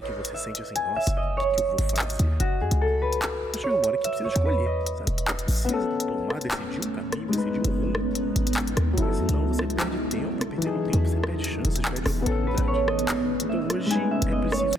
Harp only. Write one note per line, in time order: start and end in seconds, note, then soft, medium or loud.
0.00 0.82 A4 medium
0.00 1.37 B4 medium
0.00 1.37 C#5 medium
0.00 0.40 D#5 medium
0.34 0.96 E5 medium
0.76 2.26 G#5 medium
0.96 1.23 E5 medium
1.17 1.99 D#5 medium
1.37 3.28 C#5 medium
1.99 3.77 D#5 medium
2.40 4.84 F#4 loud
2.61 2.87 G#4 medium
2.81 5.01 A4 medium
3.02 4.45 B4 medium
3.63 4.24 C#5 medium
4.05 4.72 E5 medium
4.24 6.16 C#5 medium
4.45 6.50 B4 medium
4.66 6.45 D#5 medium
12.26 13.96 A4 medium
12.47 14.52 B4 medium
12.68 14.52 C#5 medium
12.88 13.55 D#5 medium
13.49 14.11 E5 medium
13.90 14.76 G#5 medium
14.11 14.38 E5 medium
14.32 14.76 D#5 medium
14.52 14.76 C#5 medium